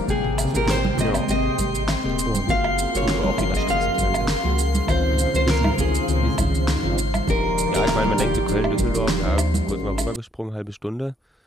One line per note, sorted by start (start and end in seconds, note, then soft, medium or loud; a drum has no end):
0.07 0.46 G#1 medium
0.07 0.50 C3 medium
0.07 0.51 G#3 medium
0.07 2.46 G#3 medium
0.07 0.51 A#3 medium
0.07 2.46 C4 medium
0.07 0.57 G#4 medium
0.07 2.46 G5 medium
0.07 0.51 G5 loud
0.07 9.70 C6 medium
0.07 9.70 C7 medium
0.07 kick loud
0.07 low conga medium
0.07 shaker soft
0.38 low woodblock medium
0.38 shaker medium
0.53 0.91 G#1 medium
0.53 0.95 C3 medium
0.53 0.95 G#3 medium
0.53 0.95 A#3 medium
0.53 0.96 G4 medium
0.53 0.70 A#4 medium
0.53 shaker soft
0.68 1.00 C5 loud
0.68 snare loud
0.68 shaker soft
0.85 high conga loud
0.97 1.19 G#1 medium
0.97 1.25 C3 medium
0.97 1.25 G#3 medium
0.97 1.25 A#3 medium
0.97 1.26 G4 medium
0.97 1.08 D#5 loud
0.97 kick medium
0.97 low conga medium
0.97 shaker medium
1.14 low woodblock medium
1.14 shaker soft
1.27 1.49 G#1 medium
1.27 1.55 C3 medium
1.27 1.55 G#3 medium
1.27 1.55 A#3 medium
1.27 1.56 G4 loud
1.27 2.16 D#5 loud
1.27 shaker soft
1.57 1.96 G#1 medium
1.57 1.81 C3 medium
1.57 1.81 G#3 medium
1.57 1.82 A#3 medium
1.57 1.82 G4 loud
1.57 kick loud
1.57 high conga medium
1.57 shaker medium
1.75 shaker soft
1.88 snare medium
1.88 low woodblock medium
1.88 shaker soft
2.04 2.41 D#1 medium
2.04 2.17 C3 medium
2.04 2.17 G#3 medium
2.04 2.18 A#3 medium
2.04 2.18 G4 loud
2.19 shaker medium
2.34 high conga medium
2.34 shaker soft
2.47 2.86 F#1 medium
2.47 2.90 G#3 medium
2.47 2.91 A#3 medium
2.47 4.56 C#4 medium
2.47 2.90 F4 medium
2.47 2.91 F#4 loud
2.47 4.56 G#4 medium
2.47 4.56 A#4 medium
2.47 9.64 F5 medium
2.47 2.92 F5 loud
2.47 kick loud
2.47 low conga medium
2.47 shaker soft
2.64 low woodblock medium
2.79 shaker medium
2.93 3.31 F#1 medium
2.93 3.35 G#3 medium
2.93 3.35 A#3 medium
2.93 3.34 F4 medium
2.93 3.36 F#4 medium
2.93 3.52 C#5 medium
2.93 shaker soft
3.08 snare medium
3.08 shaker soft
3.24 high conga medium
3.37 3.59 F#1 medium
3.37 3.65 F3 medium
3.37 3.65 G#3 medium
3.37 3.65 A#3 medium
3.37 3.66 F#4 medium
3.37 low conga medium
3.37 low woodblock medium
3.37 shaker medium
3.54 3.69 D#5 medium
3.54 kick medium
3.54 shaker soft
3.67 3.89 F#1 loud
3.67 3.95 F3 medium
3.67 3.95 G#3 medium
3.67 3.95 A#3 medium
3.67 3.96 F#4 medium
3.67 4.25 F5 loud
3.67 shaker soft
3.97 4.36 F#1 medium
3.97 4.21 F3 medium
3.97 4.21 G#3 medium
3.97 4.22 A#3 medium
3.97 4.22 F#4 loud
3.97 kick medium
3.97 high conga medium
3.97 shaker medium
4.14 low woodblock medium
4.14 shaker soft
4.28 snare loud
4.28 shaker soft
4.44 4.81 C#2 medium
4.44 4.56 F3 medium
4.44 4.57 G#3 medium
4.44 4.57 A#3 medium
4.44 4.57 F#4 loud
4.58 7.26 C#3 medium
4.58 7.26 G#3 medium
4.58 7.26 D#4 medium
4.58 7.26 C5 medium
4.58 shaker medium
4.75 high conga medium
4.75 shaker soft
4.87 5.26 C#2 loud
4.87 5.30 D#3 medium
4.87 5.30 C4 medium
4.87 5.31 C#4 medium
4.87 5.31 F4 loud
4.87 5.34 C5 loud
4.87 kick loud
4.87 low conga medium
4.87 low woodblock medium
4.87 shaker soft
5.19 shaker medium
5.34 5.71 C#2 medium
5.34 5.75 D#3 medium
5.34 5.75 C4 medium
5.34 5.75 C#4 medium
5.34 5.76 F4 medium
5.34 5.41 C5 loud
5.34 shaker soft
5.48 5.72 A#4 medium
5.48 snare loud
5.48 shaker soft
5.64 high conga medium
5.64 low woodblock medium
5.73 6.05 D#3 medium
5.73 5.79 A#4 medium
5.78 5.99 C#2 medium
5.78 6.05 C4 medium
5.78 6.05 C#4 medium
5.78 6.06 F4 medium
5.78 6.95 G#4 medium
5.78 kick medium
5.78 low conga medium
5.78 shaker medium
5.95 shaker soft
6.08 6.29 C#2 loud
6.08 6.35 D#3 medium
6.08 6.35 C4 medium
6.08 6.35 C#4 medium
6.08 6.36 F4 medium
6.08 shaker soft
6.38 6.76 C#2 medium
6.38 6.61 D#3 medium
6.38 6.61 C4 medium
6.38 6.62 C#4 medium
6.38 6.62 F4 loud
6.38 kick loud
6.38 high conga medium
6.38 low woodblock medium
6.38 shaker medium
6.55 shaker soft
6.68 snare medium
6.68 shaker soft
6.83 7.21 G#1 medium
6.83 6.97 D#3 medium
6.83 6.97 C4 medium
6.83 6.98 C#4 medium
6.83 6.98 F4 loud
6.98 shaker medium
7.14 high conga medium
7.14 low woodblock medium
7.14 shaker soft
7.27 7.66 D#1 loud
7.27 9.66 D#3 medium
7.27 7.70 F3 medium
7.27 9.66 A#3 medium
7.27 7.71 D4 medium
7.27 7.71 D#4 medium
7.27 9.66 G4 medium
7.27 7.71 G4 loud
7.27 7.75 A#4 loud
7.27 9.66 D5 medium
7.27 kick loud
7.27 low conga medium
7.27 shaker soft
7.58 shaker medium
7.73 8.11 D#1 medium
7.73 8.15 F3 medium
7.73 8.15 D4 medium
7.73 8.15 D#4 medium
7.73 8.16 G4 medium
7.73 8.20 A#4 loud
7.73 shaker soft
7.88 snare loud
7.88 low woodblock medium
7.88 shaker soft
8.04 high conga medium
8.17 8.39 D#1 medium
8.17 8.45 F3 medium
8.17 8.45 D4 medium
8.17 8.45 D#4 medium
8.17 9.35 G4 medium
8.17 8.46 G4 medium
8.17 low conga medium
8.17 shaker medium
8.34 kick medium
8.34 shaker soft
8.47 8.69 D#1 medium
8.47 8.75 F3 medium
8.47 8.75 D4 medium
8.47 8.75 D#4 medium
8.47 8.76 G4 medium
8.47 shaker soft
8.64 low woodblock medium
8.77 9.26 D#1 loud
8.77 8.90 F3 medium
8.77 8.90 D4 medium
8.77 8.91 D#4 medium
8.77 8.91 A#4 medium
8.77 kick loud
8.77 high conga medium
8.77 shaker medium
8.93 9.20 F3 medium
8.93 9.21 D4 medium
8.93 9.21 D#4 medium
8.93 9.21 G4 medium
8.93 shaker soft
9.08 snare loud
9.08 shaker soft
9.23 9.61 D#2 medium
9.23 9.64 F3 medium
9.23 9.65 D4 medium
9.23 9.65 D#4 medium
9.23 9.66 C5 medium
9.38 low woodblock medium
9.38 shaker medium
9.54 high conga medium
9.54 shaker soft
9.67 10.06 G#1 loud
9.67 10.10 G#3 medium
9.67 10.11 C#4 medium
9.67 10.11 F#4 medium
9.67 10.11 A#4 medium
9.67 kick medium
9.67 shaker soft
9.98 low woodblock medium
9.98 shaker medium